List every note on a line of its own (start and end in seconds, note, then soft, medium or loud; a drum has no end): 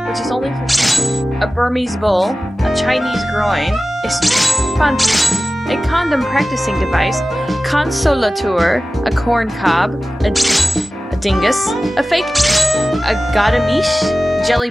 0.00 0.19 A1 medium
0.00 0.40 F4 loud
0.05 0.27 F3 medium
0.05 0.27 C4 medium
0.05 0.27 D#4 medium
0.05 0.27 A4 medium
0.24 0.39 A1 medium
0.24 0.40 A#3 medium
0.24 0.40 C4 medium
0.24 0.40 D4 medium
0.24 0.40 E4 medium
0.24 0.41 G4 medium
0.41 0.72 C2 medium
0.41 0.65 C3 medium
0.41 0.66 A#3 medium
0.41 0.66 E4 medium
0.41 0.66 G4 medium
0.78 0.93 A#1 medium
0.78 0.90 C3 medium
0.78 0.90 A#3 medium
0.78 0.90 E4 medium
0.78 0.90 G4 medium
0.95 1.41 C2 medium
0.95 1.30 A#3 medium
0.95 1.30 C4 medium
0.95 1.30 D4 medium
0.95 1.30 E4 medium
0.95 1.30 G4 medium
0.95 muted clean electric guitar stroke soft
1.31 1.43 C3 medium
1.31 1.43 A#3 medium
1.31 1.44 E4 medium
1.31 1.44 G4 medium
1.51 1.81 E2 medium
1.86 2.02 E2 medium
1.86 1.95 C3 medium
1.86 1.95 A#3 loud
1.86 1.95 E4 loud
1.86 1.94 G4 medium
1.96 muted clean electric guitar stroke soft
2.06 2.35 G2 medium
2.22 2.44 C3 medium
2.22 2.44 A#3 medium
2.22 2.44 E4 medium
2.22 2.43 G4 medium
2.41 2.56 G2 medium
2.58 2.89 F1 medium
2.58 2.82 F3 medium
2.58 2.92 A3 medium
2.58 2.83 C4 medium
2.58 2.92 C4 medium
2.58 2.83 D#4 medium
2.58 2.92 D#4 medium
2.58 2.92 F4 medium
2.58 2.92 G4 medium
2.58 2.83 A4 medium
2.58 kick loud
2.58 closed hi-hat medium
2.64 2.96 D#5 medium
2.93 3.10 F1 medium
2.93 3.06 F3 medium
2.93 3.06 C4 medium
2.93 3.07 D#4 medium
2.93 3.07 A4 medium
2.93 closed hi-hat soft
3.00 3.55 F5 loud
3.12 3.58 F1 medium
3.12 muted clean electric guitar stroke soft
3.12 snare loud
3.12 closed hi-hat medium
3.47 3.60 F3 medium
3.47 3.60 C4 medium
3.47 3.61 D#4 medium
3.47 3.61 A4 medium
3.47 closed hi-hat medium
3.53 3.69 G5 medium
3.67 3.98 A#1 medium
3.67 4.20 F5 loud
3.67 kick medium
3.67 closed hi-hat medium
4.03 4.19 A#1 medium
4.03 4.12 F3 medium
4.03 4.12 C4 medium
4.03 4.11 D#4 medium
4.03 4.11 A4 loud
4.03 closed hi-hat medium
4.12 muted clean electric guitar stroke soft
4.20 4.51 A1 medium
4.20 snare loud
4.20 closed hi-hat medium
4.25 4.74 C5 medium
4.38 4.61 F3 medium
4.38 4.60 C4 medium
4.38 4.60 D#4 medium
4.38 4.60 A4 loud
4.58 4.77 A1 medium
4.58 4.74 G#3 medium
4.58 4.74 C4 medium
4.58 4.74 D#4 medium
4.58 4.74 F4 medium
4.58 4.74 G4 medium
4.58 kick medium
4.58 snare soft
4.58 closed hi-hat medium
4.75 5.06 F1 medium
4.75 4.99 F3 medium
4.75 5.00 C4 medium
4.75 5.00 D#4 medium
4.75 5.00 G#4 medium
4.75 5.05 C5 medium
4.75 kick loud
4.75 closed hi-hat medium
5.04 5.16 A4 medium
5.11 5.27 D#2 medium
5.11 5.23 F3 medium
5.11 5.23 C4 medium
5.11 5.23 D#4 medium
5.11 5.24 G#4 medium
5.11 5.85 A#4 medium
5.11 closed hi-hat medium
5.29 5.74 F1 medium
5.29 muted clean electric guitar stroke soft
5.29 snare loud
5.29 closed hi-hat medium
5.65 5.78 F3 medium
5.65 5.82 G#3 medium
5.65 5.78 C4 medium
5.65 5.83 C4 medium
5.65 5.82 D#4 medium
5.65 5.78 D#4 medium
5.65 5.83 F4 medium
5.65 5.83 G4 medium
5.65 5.78 G#4 medium
5.65 closed hi-hat medium
5.83 6.14 G#1 medium
5.83 6.24 A#4 medium
5.83 kick loud
5.83 snare soft
5.83 closed hi-hat medium
6.20 6.35 G#1 medium
6.20 6.30 F3 medium
6.20 6.29 C4 medium
6.20 6.28 D#4 medium
6.20 6.28 G#4 loud
6.20 7.85 C5 medium
6.20 closed hi-hat medium
6.29 muted clean electric guitar stroke soft
6.38 6.69 C2 medium
6.38 snare loud
6.38 closed hi-hat medium
6.57 6.79 F3 medium
6.57 6.78 C4 medium
6.57 6.78 D#4 medium
6.57 6.78 G#4 loud
6.75 6.90 D2 medium
6.75 6.92 A#3 medium
6.75 6.92 C4 medium
6.75 6.92 D4 medium
6.75 6.92 E4 medium
6.75 6.93 G4 medium
6.75 kick medium
6.75 closed hi-hat medium
6.93 7.24 C2 loud
6.93 7.17 C3 medium
6.93 7.18 G3 medium
6.93 7.18 A#3 medium
6.93 7.18 E4 medium
6.93 kick loud
6.93 closed hi-hat medium
6.97 7.13 G5 medium
7.13 7.30 D#5 medium
7.30 7.45 C2 medium
7.30 7.41 C3 medium
7.30 7.42 G3 medium
7.30 7.42 A#3 medium
7.30 7.42 E4 medium
7.30 7.87 C5 medium
7.30 closed hi-hat medium
7.48 7.93 C2 medium
7.48 muted clean electric guitar stroke soft
7.48 snare loud
7.48 closed hi-hat medium
7.84 7.96 C3 medium
7.84 7.97 G3 medium
7.84 8.00 A#3 medium
7.84 7.97 A#3 medium
7.84 8.01 C4 medium
7.84 8.00 D4 medium
7.84 8.00 E4 medium
7.84 7.97 E4 medium
7.84 8.01 G4 medium
7.84 8.03 A#4 medium
7.84 closed hi-hat medium
8.03 8.33 F2 medium
8.03 8.21 G4 medium
8.03 kick loud
8.03 closed hi-hat medium
8.21 8.50 G4 medium
8.38 8.54 F2 medium
8.38 8.48 C3 medium
8.38 8.46 G3 medium
8.38 8.46 A#3 loud
8.38 8.46 E4 loud
8.38 closed hi-hat medium
8.47 muted clean electric guitar stroke soft
8.58 8.88 E2 medium
8.58 snare loud
8.58 closed hi-hat medium
8.74 8.96 C3 medium
8.74 8.96 G3 medium
8.74 8.96 A#3 medium
8.74 8.96 E4 medium
8.93 9.08 E2 medium
8.93 9.09 A#3 medium
8.93 9.09 C4 medium
8.93 9.10 D4 medium
8.93 9.10 E4 medium
8.93 9.10 G4 medium
8.93 kick medium
8.93 closed hi-hat medium
9.10 9.42 A#1 medium
9.10 9.35 C3 medium
9.10 9.35 G3 medium
9.10 9.35 A#3 medium
9.10 9.35 E4 medium
9.10 kick loud
9.10 snare soft
9.10 closed hi-hat medium
9.47 9.63 A#1 medium
9.47 9.59 C3 medium
9.47 9.59 G3 medium
9.47 9.60 A#3 medium
9.47 9.60 E4 medium
9.47 snare soft
9.47 closed hi-hat medium
9.65 10.11 C2 medium
9.65 9.99 A#3 medium
9.65 9.98 C4 medium
9.65 9.99 D4 medium
9.65 9.99 E4 medium
9.65 9.99 G4 medium
9.65 muted clean electric guitar stroke soft
9.65 snare loud
9.65 closed hi-hat medium
10.01 10.13 C3 medium
10.01 10.13 G3 medium
10.01 10.14 A#3 medium
10.01 10.14 E4 medium
10.01 closed hi-hat medium
10.19 10.51 E2 medium
10.19 10.53 A#3 medium
10.19 10.53 C4 medium
10.19 10.53 D4 medium
10.19 10.53 E4 medium
10.19 10.54 G4 medium
10.19 kick medium
10.19 closed hi-hat medium
10.56 10.72 E2 medium
10.56 10.66 C3 loud
10.56 10.64 G3 medium
10.56 10.64 A#3 medium
10.56 10.64 E4 loud
10.56 closed hi-hat medium
10.65 muted clean electric guitar stroke soft
10.75 11.06 G2 medium
10.75 snare loud
10.75 closed hi-hat medium
10.91 11.14 C3 medium
10.91 11.14 G3 medium
10.91 11.13 A#3 medium
10.91 11.13 E4 medium
11.11 11.26 G2 medium
11.11 kick medium
11.11 closed hi-hat medium
11.28 11.60 G1 medium
11.28 11.52 G2 medium
11.28 11.52 F3 medium
11.28 11.53 B3 medium
11.28 11.53 D4 medium
11.28 11.64 G4 medium
11.28 kick loud
11.28 closed hi-hat medium
11.64 11.81 G1 medium
11.64 11.77 G2 medium
11.64 11.77 F3 medium
11.64 11.82 A3 medium
11.64 11.77 B3 medium
11.64 11.82 B3 medium
11.64 11.78 D4 medium
11.64 11.82 D4 medium
11.64 11.82 F4 medium
11.64 11.82 G4 medium
11.64 12.21 B4 medium
11.64 closed hi-hat medium
11.82 12.29 G1 medium
11.82 muted clean electric guitar stroke soft
11.82 snare loud
11.82 closed hi-hat medium
12.20 12.32 G2 medium
12.20 12.32 F3 medium
12.20 12.32 B3 medium
12.20 12.32 D4 medium
12.20 12.38 D5 loud
12.20 closed hi-hat medium
12.38 12.68 C2 medium
12.38 12.49 D5 medium
12.38 kick medium
12.38 snare soft
12.38 closed hi-hat medium
12.49 12.93 D#5 medium
12.73 12.89 C2 medium
12.73 12.83 G2 medium
12.73 12.83 F3 loud
12.73 12.91 A3 medium
12.73 12.91 B3 medium
12.73 12.83 B3 loud
12.73 12.82 D4 loud
12.73 12.91 D4 medium
12.73 12.91 F4 medium
12.73 12.91 A4 medium
12.73 closed hi-hat medium
12.83 muted clean electric guitar stroke medium
12.92 13.23 B1 medium
12.92 13.50 F5 loud
12.92 snare loud
12.92 closed hi-hat medium
13.11 13.33 G2 medium
13.11 13.33 F3 medium
13.11 13.33 B3 medium
13.11 13.32 D4 medium
13.29 13.44 G1 medium
13.29 kick medium
13.29 closed hi-hat medium
13.47 13.77 F1 medium
13.47 13.71 F3 medium
13.47 13.71 C4 medium
13.47 13.72 D#4 medium
13.47 13.72 A4 medium
13.47 14.02 D#5 loud
13.47 kick loud
13.47 closed hi-hat medium
13.83 14.00 D#2 medium
13.83 13.95 F3 medium
13.83 13.95 C4 medium
13.83 13.96 D#4 medium
13.83 13.96 A4 medium
13.83 snare soft
13.83 closed hi-hat medium
14.01 14.47 F1 medium
14.01 14.35 A3 medium
14.01 14.35 C4 medium
14.01 14.35 D#4 medium
14.01 14.35 F4 medium
14.01 14.36 G4 medium
14.01 14.59 D#5 loud
14.01 muted clean electric guitar stroke soft
14.01 snare loud
14.01 closed hi-hat medium
14.38 14.51 F3 medium
14.38 14.51 C4 medium
14.38 14.51 D#4 medium
14.38 14.51 A4 medium
14.38 closed hi-hat medium
14.55 14.60 A1 medium
14.55 kick loud
14.55 closed hi-hat medium